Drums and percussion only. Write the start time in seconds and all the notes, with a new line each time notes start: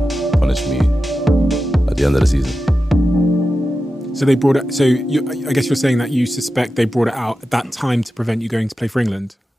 0.10 open hi-hat
0.33 kick
0.57 open hi-hat
0.80 kick
1.04 open hi-hat
1.27 kick
1.51 open hi-hat
1.74 kick
1.97 open hi-hat
2.21 kick
2.44 open hi-hat
2.68 kick
2.91 kick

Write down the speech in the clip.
punish me at the end of the season. So they brought it. So you, I guess you're saying that you suspect they brought it out at that time to prevent you going to play for England.